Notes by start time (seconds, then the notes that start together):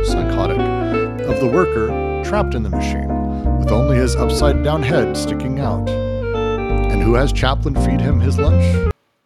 Already playing: G1
0.07 B3 C#4 E4 F4 G4
0.20 A1 E4
0.45 G4
0.57 B3 C#4 E4 F#4 G4
0.82 E4
0.91 B3 C#4 E4 A4
1.19 B4
1.28 D2 A3 C4 D4 F4 C5
1.53 A4
1.88 A3 C4 D4 F4 G4
2.25 F4
2.36 C#2
2.73 G#3 B3 D#4 F4
3.09 G#3 B3 D#4 F4
3.44 C2 A#3 D4 D#4 F4
3.67 D5
4.03 A#4
4.16 A#3 D4 D#4 F4 A4
4.39 C2 F4
4.52 D2 D4
4.76 G4
4.89 A3 C4 D4 F#4
5.14 D4
5.26 A3 C4 D4 A4
5.61 G1 A#3 D4 F4 A4
5.86 C5
6.22 A#4
6.33 A#3 D4 F4 A4
6.58 G4
6.69 G1 A#3 D4 F4 A4
7.40 A1
7.76 A#1 A#3 C4 D4 F4 G4
8.11 F2
8.38 A4
8.46 F2
8.51 C5
8.74 A#4
8.83 E2
8.87 G#4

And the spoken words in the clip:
psychotic, of the worker trapped in the machine, with only his upside down head sticking out. And who has Chaplin feed him his lunch?